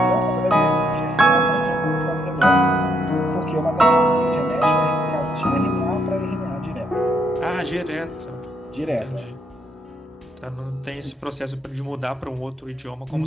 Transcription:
Already playing: B1 C#5 F#5 A#5 C#6
0.51 D#3 D#5 G#5 B5 D#6
1.19 B3 G#5 C#6 E6 G#6
1.83 D#3
2.42 F#2 F#5 B5 D#6 F#6
3.09 D#3
3.80 B3 E5 A#5 C#6 E6
4.62 D#3 D#5 G#5 B5 D#6
5.43 B1 F#2 D#6
6.91 F#4 G#4 B4

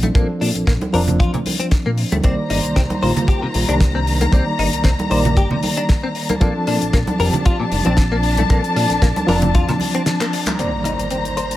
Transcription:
Already playing: A#1 F3 C4 D4
0.03 A3, closed hi-hat, high conga
0.14 A#1 F3 A#3 C4 D4 A4, kick, closed hi-hat
0.41 A#2 D4, open hi-hat
0.55 A#1, closed hi-hat
0.67 A#1 A#3, kick, snare, closed hi-hat
0.81 closed hi-hat, high conga
0.93 F1 F3 C4 D4 A#4, open hi-hat
1.08 closed hi-hat, low conga
1.20 F2 F4, kick, closed hi-hat
1.34 A#2, closed hi-hat, low conga
1.46 open hi-hat, high conga
1.60 C4, closed hi-hat
1.71 kick, snare, closed hi-hat
1.86 A#2 A#3
1.98 open hi-hat
2.12 D2 A3, closed hi-hat, high conga
2.23 C2 D#3 G3 A#3 C4 C5 D5 A#5, kick, closed hi-hat
2.50 G1 D#4, cross-stick, open hi-hat
2.65 C2, closed hi-hat
2.76 C2 C4, kick, snare, closed hi-hat
2.90 closed hi-hat, high conga
3.02 A#1 D#3 G3 A#3 F4 C5, open hi-hat
3.16 closed hi-hat, low conga
3.28 G4, kick, closed hi-hat
3.42 C3
3.54 A#1, open hi-hat, high conga
3.68 C2 D#3 G3 A#3 D4, closed hi-hat
3.80 kick, snare, closed hi-hat
3.95 C4
4.07 open hi-hat
4.21 A#3, closed hi-hat, high conga
4.32 C2 D#3 G3 A#3 C4 D5, kick, closed hi-hat
4.59 G1 D#4, cross-stick, open hi-hat
4.73 C2, closed hi-hat
4.84 C2 C4, kick, snare, closed hi-hat
4.99 closed hi-hat, high conga
5.10 A#1 D#3 G3 A#3 C5 D5, open hi-hat
5.25 closed hi-hat, low conga
5.37 G1 G4, kick, closed hi-hat
5.51 C3, low conga
5.63 open hi-hat, high conga
5.77 D4, closed hi-hat
5.89 kick, snare, closed hi-hat
6.03 C4
6.15 open hi-hat
6.29 A#3, closed hi-hat, high conga
6.40 A#1 F3 A#3 C4 D4 A4 A5, kick, closed hi-hat
6.67 A#2 D4, cross-stick, open hi-hat
6.82 A#1, closed hi-hat
6.93 A#1 A#3, kick, snare, closed hi-hat
7.07 closed hi-hat, high conga
7.19 F1 F3 C4 G4 A#4, open hi-hat
7.33 closed hi-hat, low conga
7.45 F4, kick, closed hi-hat
7.60 A#2
7.72 F1, open hi-hat, high conga
7.85 A#1 F3 C4 D4, closed hi-hat
7.97 kick, snare, closed hi-hat
8.12 A#3
8.23 open hi-hat
8.37 A3, closed hi-hat, high conga
8.49 A#1 F3 A#3 C4 D4 A4, kick, closed hi-hat
8.64 closed hi-hat
8.76 A#2 D4, cross-stick, open hi-hat
8.89 A#1, snare, closed hi-hat
9.02 A#1 A#3, kick, snare, closed hi-hat
9.16 closed hi-hat, high conga
9.27 F1 F3 C4 D4 A#4, open hi-hat
9.42 closed hi-hat, low conga
9.55 F2 F4, kick, closed hi-hat
9.68 A#2, cross-stick, closed hi-hat, low conga
9.80 open hi-hat, high conga
9.94 C4, closed hi-hat
10.06 snare, closed hi-hat
10.21 A#3, clap, closed hi-hat
10.33 open hi-hat
10.46 A3, clap, closed hi-hat, high conga
10.58 C2 D#3 G3 A#3 C4 C5 D5 A#5, closed hi-hat, impact
10.84 D#4, cross-stick, closed hi-hat
10.99 closed hi-hat
11.10 C4, closed hi-hat
11.25 closed hi-hat
11.37 C5, closed hi-hat
11.51 closed hi-hat

